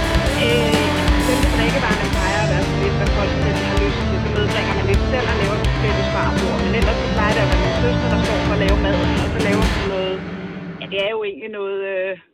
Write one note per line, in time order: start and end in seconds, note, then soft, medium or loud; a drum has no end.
0.00 0.12 D1 medium
0.00 0.14 D2 medium
0.00 0.14 A2 loud
0.00 0.14 D3 loud
0.00 2.09 D3 medium
0.00 2.08 D4 medium
0.00 0.25 E4 medium
0.00 0.28 E5 loud
0.00 2.09 A5 medium
0.00 open hi-hat medium
0.05 snare soft
0.14 0.25 C2 loud
0.14 0.26 C3 loud
0.14 0.26 G3 loud
0.14 kick loud
0.26 0.37 D1 loud
0.26 0.37 D2 medium
0.26 0.37 A2 loud
0.26 1.64 D4 medium
0.26 1.18 D5 medium
0.26 kick loud
0.26 open hi-hat medium
0.38 0.49 D1 medium
0.38 0.49 D2 medium
0.38 0.50 A2 medium
0.49 0.72 D1 medium
0.49 0.68 D2 medium
0.49 0.69 A2 medium
0.49 open hi-hat medium
0.72 1.06 F1 loud
0.72 1.07 F2 loud
0.72 1.07 C3 loud
0.72 1.08 F3 loud
0.72 snare loud
0.72 open hi-hat loud
0.96 open hi-hat medium
1.08 1.41 E1 loud
1.08 1.42 E2 loud
1.08 1.43 B2 loud
1.08 1.43 E3 loud
1.08 kick loud
1.18 1.62 C5 medium
1.18 open hi-hat loud
1.43 1.54 F1 loud
1.43 1.54 F2 medium
1.43 1.54 C3 medium
1.43 kick loud
1.43 open hi-hat medium
1.56 1.78 A1 loud
1.56 1.78 A2 medium
1.56 1.78 E3 medium
1.56 1.78 A3 loud
1.68 snare medium
1.79 2.01 D1 loud
1.79 2.01 D2 medium
1.79 2.01 A2 medium
1.79 2.02 D3 medium
1.91 snare loud
2.02 2.13 C2 medium
2.02 2.13 C3 medium
2.02 2.13 G3 loud
2.02 snare medium
2.13 2.32 G1 medium
2.13 3.30 G2 medium
2.13 2.36 G2 medium
2.13 2.36 D3 medium
2.13 2.36 G3 medium
2.13 2.47 E4 medium
2.13 2.47 E5 loud
2.13 kick loud
2.13 floor tom medium
2.13 crash loud
2.36 2.55 G1 medium
2.36 2.58 G2 medium
2.36 2.59 D3 medium
2.36 3.30 G4 medium
2.49 2.61 D4 medium
2.49 2.62 D5 medium
2.49 floor tom medium
2.60 2.80 G1 medium
2.60 2.81 G2 medium
2.60 2.82 D3 medium
2.60 3.06 A#3 medium
2.60 3.07 D4 medium
2.60 3.06 A#4 medium
2.60 snare medium
2.83 3.03 G1 medium
2.83 3.05 G2 medium
2.83 3.05 D3 medium
2.83 3.77 G3 medium
2.83 floor tom medium
2.83 mid tom medium
3.06 3.26 G1 medium
3.06 3.29 G2 medium
3.06 3.30 D3 medium
3.06 3.30 G3 medium
3.06 3.40 C4 medium
3.06 3.54 D4 medium
3.06 3.42 C5 medium
3.06 kick loud
3.06 floor tom medium
3.29 3.49 F1 medium
3.29 3.52 G2 medium
3.29 3.52 D3 medium
3.29 3.78 G4 medium
3.42 3.86 D4 medium
3.42 3.86 D5 medium
3.42 floor tom medium
3.53 3.73 G2 medium
3.53 3.76 G2 medium
3.53 3.77 D3 medium
3.53 3.77 G3 medium
3.53 5.69 D4 medium
3.53 snare medium
3.53 mid tom medium
3.77 3.96 D1 medium
3.77 4.00 D2 medium
3.77 4.00 A2 medium
3.77 4.00 D3 loud
3.77 kick loud
3.89 3.99 A#3 medium
3.89 4.00 A#4 medium
3.89 mid tom medium
4.00 4.19 D1 medium
4.00 5.18 D2 medium
4.00 4.23 D2 medium
4.00 4.23 A2 medium
4.00 4.33 A3 medium
4.00 4.35 A4 medium
4.00 floor tom medium
4.23 4.42 D2 medium
4.23 4.46 D2 medium
4.23 4.46 A2 medium
4.23 5.19 F4 medium
4.36 4.47 G3 medium
4.36 4.47 G4 medium
4.36 floor tom medium
4.46 4.66 D1 medium
4.46 4.70 D2 medium
4.46 4.70 A2 medium
4.46 4.71 D3 loud
4.46 4.79 A3 medium
4.46 4.95 A3 medium
4.46 4.82 A4 medium
4.46 snare medium
4.71 4.90 D1 medium
4.71 4.92 D2 medium
4.71 5.65 A2 medium
4.71 4.93 A2 medium
4.71 floor tom medium
4.81 4.93 G3 medium
4.81 4.95 G4 medium
4.93 5.13 D1 medium
4.93 5.16 D2 medium
4.93 5.16 A2 medium
4.93 5.60 A3 medium
4.93 5.42 A3 medium
4.93 5.61 A4 medium
4.93 kick loud
4.93 floor tom medium
5.18 5.37 D1 medium
5.18 5.40 D2 medium
5.18 5.41 A2 medium
5.18 5.41 D3 medium
5.18 5.66 F4 medium
5.29 floor tom medium
5.41 5.61 A1 medium
5.41 5.63 D2 medium
5.41 5.63 A2 medium
5.41 5.66 A3 medium
5.41 snare medium
5.41 mid tom medium
5.64 5.84 C2 medium
5.64 5.86 C3 medium
5.64 5.89 C3 medium
5.64 5.87 G3 loud
5.64 5.87 C4 loud
5.64 kick loud
5.76 mid tom medium
5.87 6.08 C2 loud
5.87 6.10 C3 medium
5.87 6.10 G3 medium
5.87 6.10 C4 medium
5.87 6.22 E4 medium
5.87 floor tom medium
5.92 6.26 E5 loud
6.12 6.31 C2 medium
6.12 6.33 C3 medium
6.12 6.33 G3 medium
6.23 6.36 D4 medium
6.23 floor tom medium
6.29 6.37 D5 medium
6.35 6.54 C2 medium
6.35 6.57 C3 medium
6.35 6.57 G3 medium
6.35 6.81 A#3 medium
6.35 snare medium
6.41 6.86 A#4 medium
6.59 6.78 C2 medium
6.59 6.80 C3 medium
6.59 6.80 G3 medium
6.59 floor tom medium
6.59 mid tom medium
6.82 7.01 C2 medium
6.82 7.04 C3 medium
6.82 7.04 G3 medium
6.82 7.05 C4 loud
6.82 kick loud
6.82 floor tom medium
6.86 7.17 C4 medium
6.86 7.20 C5 medium
7.06 7.26 A#1 medium
7.06 7.27 C3 medium
7.06 7.27 G3 medium
7.17 7.62 D4 medium
7.17 7.67 D5 medium
7.17 floor tom medium
7.29 7.52 C2 medium
7.29 7.51 C3 medium
7.29 7.51 G3 medium
7.29 7.52 C4 loud
7.29 snare medium
7.29 mid tom medium
7.52 7.71 A#1 medium
7.52 7.75 A#2 medium
7.52 7.75 F3 loud
7.52 7.75 A#3 medium
7.52 kick loud
7.64 7.76 E4 medium
7.64 7.77 E5 medium
7.64 mid tom medium
7.76 7.95 A#1 loud
7.76 7.97 A#2 medium
7.76 7.97 F3 medium
7.76 9.13 D4 medium
7.76 9.14 D5 medium
7.76 floor tom medium
8.00 8.21 A#2 medium
8.00 8.19 A#2 medium
8.00 8.21 F3 medium
8.11 floor tom medium
8.22 8.41 A#1 medium
8.22 8.44 A#2 loud
8.22 8.45 F3 loud
8.22 8.45 A#3 loud
8.22 snare medium
8.45 8.65 A#1 medium
8.45 8.67 A#2 medium
8.45 8.67 F3 medium
8.45 floor tom medium
8.45 mid tom medium
8.68 8.88 A#1 medium
8.68 8.90 A#2 medium
8.68 8.90 F3 medium
8.68 kick loud
8.68 floor tom medium
8.92 9.12 A#1 medium
8.92 9.14 A#2 medium
8.92 9.15 F3 loud
8.92 9.15 A#3 medium
9.03 floor tom medium
9.15 9.36 F1 loud
9.15 9.37 A#2 medium
9.15 9.37 F3 medium
9.15 snare medium
9.39 9.59 G2 medium
9.39 9.61 A#2 medium
9.39 9.61 F3 medium
9.39 snare medium
9.51 snare medium
9.62 9.85 D1 medium
9.62 9.81 D2 medium
9.62 9.82 A2 medium
9.62 9.82 D3 loud
9.62 9.82 A3 medium
9.62 9.82 F4 loud
9.62 kick loud
9.62 snare loud
9.62 crash medium